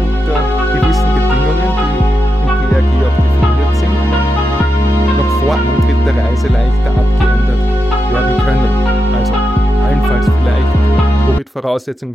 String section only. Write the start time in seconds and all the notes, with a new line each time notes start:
Already playing: G#3 C4 F#4
2.71 C#3 G#3 A#3 D#4 F4
6.50 G#3 C4 F#4
10.27 C#3 A#3 D#4 F4